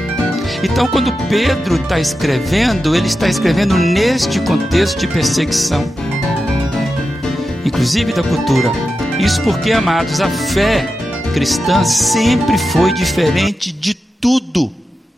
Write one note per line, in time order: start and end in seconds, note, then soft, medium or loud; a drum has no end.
0.00 0.17 D2 medium
0.00 0.10 D3 medium
0.00 0.11 F3 medium
0.00 0.11 A#3 medium
0.00 0.11 D4 medium
0.00 0.11 G4 medium
0.09 0.18 G5 medium
0.17 0.42 A2 medium
0.17 0.28 D3 medium
0.17 0.28 F3 medium
0.17 0.28 A#3 medium
0.17 0.28 D4 loud
0.17 0.28 G4 medium
0.17 0.32 F#5 medium
0.32 0.42 A#3 soft
0.32 0.43 D4 medium
0.32 0.42 G4 medium
0.32 0.43 F5 medium
0.43 0.68 G2 medium
0.43 0.61 D3 medium
0.43 0.61 F3 medium
0.43 0.61 A#3 medium
0.43 0.61 D4 medium
0.43 0.61 G4 medium
0.43 0.57 E5 medium
0.58 0.68 C5 medium
0.68 0.92 F2 medium
0.68 0.78 D3 medium
0.68 0.78 F3 medium
0.68 0.78 A#3 medium
0.68 0.78 D4 medium
0.68 0.79 G4 loud
0.68 0.83 A#4 medium
0.84 1.17 A4 medium
0.93 1.18 D2 medium
0.93 1.11 D3 medium
0.93 1.11 F3 medium
0.93 1.11 C4 medium
0.93 1.11 D4 medium
0.93 1.11 A4 medium
1.18 1.43 E2 medium
1.18 1.29 D3 medium
1.18 1.29 F3 medium
1.18 1.29 C4 medium
1.18 1.29 D4 medium
1.18 1.29 A4 medium
1.33 1.44 C4 soft
1.33 1.44 D4 medium
1.33 1.43 A4 medium
1.33 1.43 C5 medium
1.44 1.57 F2 medium
1.44 1.62 D3 medium
1.44 1.62 F3 medium
1.44 1.62 C4 medium
1.44 1.62 D4 medium
1.44 1.62 A4 medium
1.44 1.81 D5 medium
1.58 muted upright bass stroke soft
1.69 1.93 C2 medium
1.69 1.79 D3 medium
1.69 1.79 F3 medium
1.69 1.79 C4 medium
1.69 1.80 D4 medium
1.69 1.80 A4 medium
1.84 2.17 D5 medium
1.95 2.19 D2 medium
1.95 2.12 D3 medium
1.95 2.12 F3 medium
1.95 2.13 C4 medium
1.95 2.13 D4 medium
1.95 2.13 A4 medium
2.19 2.44 A1 medium
2.19 2.29 D3 medium
2.19 2.29 F3 medium
2.19 2.30 C4 medium
2.19 2.29 D4 medium
2.19 2.30 A4 medium
2.19 2.43 F5 medium
2.34 2.44 C4 soft
2.34 2.44 D4 medium
2.34 2.44 A4 medium
2.45 2.69 F1 medium
2.45 2.63 D3 medium
2.45 2.63 F3 medium
2.45 2.63 C4 medium
2.45 2.63 D4 medium
2.45 2.63 A4 medium
2.69 2.93 G1 medium
2.69 2.80 D3 medium
2.69 2.80 F3 medium
2.69 2.80 C4 medium
2.69 2.80 D4 medium
2.69 2.80 A4 medium
2.84 2.94 C5 medium
2.94 3.18 A1 medium
2.94 3.12 C#3 medium
2.94 3.12 E3 medium
2.94 3.12 A3 medium
2.94 3.12 C#4 medium
2.94 3.13 G4 medium
2.94 3.31 D5 medium
3.19 3.33 C#2 medium
3.19 3.30 C#3 medium
3.19 3.30 E3 loud
3.19 3.30 A3 medium
3.19 3.30 C#4 medium
3.19 3.30 G4 medium
3.33 3.44 A3 soft
3.33 3.44 C#4 medium
3.33 3.44 G4 medium
3.33 3.68 D5 medium
3.33 muted upright bass stroke soft
3.44 3.69 C2 medium
3.44 3.63 C#3 medium
3.44 3.63 E3 medium
3.44 3.63 A3 medium
3.44 3.63 C#4 medium
3.44 3.63 G4 medium
3.70 3.94 F2 medium
3.70 3.80 C#3 medium
3.70 3.80 E3 medium
3.70 3.80 A3 medium
3.70 3.80 C#4 medium
3.70 3.81 G4 medium
3.70 3.93 E5 medium
3.95 4.18 E2 medium
3.95 4.13 C#3 medium
3.95 4.13 E3 medium
3.95 4.14 A3 medium
3.95 4.14 C#4 medium
3.95 4.14 G4 medium
4.19 4.44 F2 medium
4.19 4.31 C#3 medium
4.19 4.31 E3 medium
4.19 4.31 A3 loud
4.19 4.31 C#4 loud
4.19 4.31 G4 loud
4.35 4.45 A3 soft
4.35 4.45 C#4 medium
4.35 4.45 G4 medium
4.35 4.45 E5 medium
4.45 4.69 G2 medium
4.45 4.63 C#3 medium
4.45 4.64 E3 medium
4.45 4.64 A3 medium
4.45 4.64 C#4 medium
4.45 4.64 G4 medium
4.45 4.60 C#5 medium
4.60 4.70 C5 medium
4.70 4.95 E2 medium
4.70 4.81 C#3 medium
4.70 4.81 E3 medium
4.70 4.81 A3 loud
4.70 4.81 C#4 medium
4.70 4.81 G4 medium
4.70 4.85 B4 medium
4.85 4.96 C#5 loud
4.96 5.20 D2 medium
4.96 5.14 D3 medium
4.96 5.14 F3 medium
4.96 5.14 C4 medium
4.96 5.14 D4 medium
4.96 5.14 A4 medium
4.96 5.10 C5 medium
5.10 5.17 F5 medium
5.21 5.34 A2 medium
5.21 5.31 D3 medium
5.21 5.31 F3 medium
5.21 5.31 C4 loud
5.21 5.31 D4 loud
5.21 5.31 A4 loud
5.34 5.46 C4 medium
5.34 5.46 D4 medium
5.34 5.45 A4 medium
5.34 muted upright bass stroke soft
5.45 5.59 G2 medium
5.45 5.64 D3 medium
5.45 5.65 F3 medium
5.45 5.65 A#3 medium
5.45 5.65 D4 medium
5.45 5.65 G4 medium
5.60 muted upright bass stroke soft
5.71 5.84 F2 medium
5.71 5.81 D3 medium
5.71 5.82 F3 medium
5.71 5.82 A#3 medium
5.71 5.82 D4 medium
5.71 5.82 G4 medium
5.85 muted upright bass stroke soft
5.96 6.21 C#2 medium
5.96 6.15 C#3 medium
5.96 6.15 E3 medium
5.96 6.15 A3 medium
5.96 6.15 C#4 medium
5.96 6.15 G4 medium
6.11 6.22 C6 medium
6.21 6.46 A1 medium
6.21 6.32 C#3 medium
6.21 6.32 E3 loud
6.21 6.32 A3 loud
6.21 6.32 C#4 medium
6.21 6.32 G4 loud
6.21 6.36 A5 medium
6.35 6.46 A3 soft
6.35 6.46 C#4 medium
6.35 6.46 G4 medium
6.35 6.47 G#5 medium
6.47 6.71 C2 medium
6.47 6.65 C#3 medium
6.47 6.65 E3 medium
6.47 6.65 A3 medium
6.47 6.65 C#4 medium
6.47 6.65 G4 medium
6.47 6.61 G5 medium
6.60 6.71 F5 loud
6.72 6.96 C#2 medium
6.72 6.82 C#3 medium
6.72 6.82 E3 medium
6.72 6.82 A3 loud
6.72 6.82 C#4 loud
6.72 6.83 G4 medium
6.72 6.86 E5 medium
6.86 6.96 C#5 medium
6.96 7.21 D2 medium
6.96 7.15 D3 medium
6.96 7.15 F3 medium
6.96 7.15 C4 medium
6.96 7.15 D4 medium
6.96 7.16 A4 medium
6.96 7.20 C5 medium
7.22 7.47 E2 medium
7.22 7.33 D3 medium
7.22 7.33 F3 medium
7.22 7.33 C4 medium
7.22 7.33 D4 medium
7.22 7.33 A4 loud
7.36 7.47 C4 soft
7.36 7.47 D4 soft
7.36 7.47 A4 medium
7.47 7.71 F2 medium
7.47 7.65 D3 medium
7.47 7.65 F3 medium
7.47 7.66 C4 medium
7.47 7.66 D4 medium
7.47 7.66 A4 medium
7.72 7.96 A2 medium
7.72 7.82 D3 medium
7.72 7.83 F3 medium
7.72 7.83 C4 medium
7.72 7.83 D4 medium
7.72 7.83 A4 medium
7.97 8.21 G2 medium
7.97 8.16 D3 medium
7.97 8.16 F3 medium
7.97 8.16 A#3 medium
7.97 8.16 D4 medium
7.97 8.16 G4 medium
8.11 8.22 D5 medium
8.22 8.35 F2 medium
8.22 8.33 D3 medium
8.22 8.33 F3 medium
8.22 8.33 A#3 medium
8.22 8.33 D4 medium
8.22 8.33 G4 medium
8.22 8.37 F5 medium
8.36 8.47 A#3 soft
8.36 8.47 D4 soft
8.36 8.47 G4 medium
8.36 8.47 A5 medium
8.36 muted upright bass stroke soft
8.47 8.72 C3 medium
8.47 8.66 D3 medium
8.47 8.66 F3 medium
8.47 8.66 A#3 medium
8.47 8.66 D4 medium
8.47 8.66 G4 medium
8.47 8.55 A#5 medium
8.56 8.64 C6 loud
8.65 8.73 A#5 medium
8.73 8.98 A#2 medium
8.73 8.83 D3 medium
8.73 8.84 F3 medium
8.73 8.84 A#3 medium
8.73 8.84 D4 medium
8.73 8.84 G4 medium
8.73 8.87 A5 medium
8.88 8.98 G5 medium
8.98 9.23 D2 medium
8.98 9.16 D3 medium
8.98 9.17 F3 medium
8.98 9.17 C4 medium
8.98 9.17 D4 medium
8.98 9.17 A4 medium
8.98 9.12 F5 medium
9.12 9.23 G5 loud
9.22 9.48 F2 medium
9.22 9.33 D3 medium
9.22 9.33 F3 medium
9.22 9.33 C4 medium
9.22 9.34 D4 loud
9.22 9.34 A4 loud
9.22 9.37 F#5 medium
9.37 9.47 C4 soft
9.37 9.47 D4 medium
9.37 9.48 A4 medium
9.37 9.48 F5 medium
9.48 9.73 C2 medium
9.48 9.66 D3 medium
9.48 9.66 F3 medium
9.48 9.67 C4 medium
9.48 9.67 D4 medium
9.48 9.67 A4 medium
9.48 9.62 E5 medium
9.62 9.73 F5 loud
9.74 9.87 A#1 medium
9.74 9.84 D3 medium
9.74 9.84 F3 medium
9.74 9.84 C4 medium
9.74 9.84 D4 medium
9.74 9.84 A4 loud
9.74 9.87 G5 loud
9.87 9.98 E5 medium
9.87 muted upright bass stroke soft
9.99 10.23 A1 medium
9.99 10.17 D3 medium
9.99 10.17 F3 medium
9.99 10.17 C4 medium
9.99 10.17 D4 medium
9.99 10.17 A4 medium
9.99 10.13 F5 medium
10.12 10.23 A4 medium
10.23 10.48 E1 medium
10.23 10.34 D3 medium
10.23 10.34 F3 medium
10.23 10.34 C4 medium
10.23 10.34 D4 medium
10.23 10.34 A4 medium
10.23 10.38 C5 medium
10.37 10.48 C4 soft
10.37 10.47 D4 medium
10.37 10.48 A4 medium
10.37 10.49 E5 medium
10.48 10.73 F1 medium
10.48 10.66 D3 medium
10.48 10.67 F3 medium
10.48 10.67 C4 medium
10.48 10.67 D4 medium
10.48 10.67 A4 medium
10.48 10.63 F5 medium
10.63 10.74 D5 medium
10.73 10.98 A1 medium
10.73 10.84 D3 medium
10.73 10.84 F3 medium
10.73 10.84 C4 medium
10.73 10.85 D4 medium
10.73 10.84 A4 medium
10.73 10.88 E5 medium
10.87 10.99 D#5 medium
10.99 11.24 D2 medium
10.99 11.17 D3 medium
10.99 11.17 F3 medium
10.99 11.17 A#3 medium
10.99 11.18 D4 medium
10.99 11.17 G4 medium
10.99 11.13 D5 medium
11.13 11.20 F5 medium
11.24 11.49 E2 medium
11.24 11.34 D3 medium
11.24 11.34 F3 medium
11.24 11.34 A#3 medium
11.24 11.35 D4 loud
11.24 11.35 G4 medium
11.38 11.49 A#3 soft
11.38 11.49 D4 medium
11.38 11.49 G4 medium
11.49 11.74 F2 medium
11.49 11.68 D3 medium
11.49 11.68 F3 medium
11.49 11.68 A#3 medium
11.49 11.68 D4 medium
11.49 11.68 G4 medium
11.49 11.64 A#5 medium
11.64 11.74 A5 loud
11.74 12.00 A2 medium
11.74 11.85 D3 medium
11.74 11.85 F3 medium
11.74 11.85 A#3 medium
11.74 11.85 D4 medium
11.74 11.85 G4 medium
11.74 11.89 A#5 medium
11.90 12.00 G#5 medium
11.99 12.24 A#2 medium
11.99 12.17 D3 medium
11.99 12.18 F3 medium
11.99 12.18 A#3 medium
11.99 12.18 D4 medium
11.99 12.18 G4 medium
12.03 12.15 A5 medium
12.16 12.26 D5 medium
12.24 12.38 G2 medium
12.24 12.35 D3 medium
12.24 12.35 F3 medium
12.24 12.35 A#3 medium
12.24 12.35 D4 loud
12.24 12.36 G4 medium
12.24 12.39 F5 medium
12.38 12.48 A#3 soft
12.38 12.48 D4 medium
12.38 12.49 G4 medium
12.38 12.51 A5 medium
12.38 muted upright bass stroke soft
12.48 12.75 F2 medium
12.48 12.67 D3 medium
12.48 12.68 F3 medium
12.48 12.68 A#3 medium
12.48 12.68 D4 medium
12.48 12.68 G4 medium
12.53 12.59 A#5 medium
12.60 12.67 C6 loud
12.68 12.76 A#5 medium
12.75 13.00 E2 medium
12.75 12.85 D3 medium
12.75 12.86 F3 medium
12.75 12.86 A#3 medium
12.75 12.86 D4 loud
12.75 12.86 G4 loud
12.75 12.89 A5 medium
12.89 13.00 G5 medium
13.00 13.15 D2 medium
13.00 13.19 D3 medium
13.00 13.19 F3 medium
13.00 13.19 C4 medium
13.00 13.19 D4 medium
13.00 13.19 A4 medium
13.00 13.15 F5 medium
13.15 13.25 A4 medium
13.15 muted upright bass stroke soft
13.26 13.47 F2 medium
13.26 13.36 D3 medium
13.26 13.36 F3 loud
13.26 13.36 C4 loud
13.26 13.36 D4 loud
13.26 13.36 A4 loud
13.26 13.40 C5 medium
13.40 13.47 C4 soft
13.40 13.47 D4 medium
13.40 13.47 A4 medium
13.40 13.47 E5 medium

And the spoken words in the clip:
Então, quando Pedro está escrevendo, ele está escrevendo neste contexto de perseguição, inclusive da cultura. Isso porque, amados, a fé cristã sempre foi diferente de tudo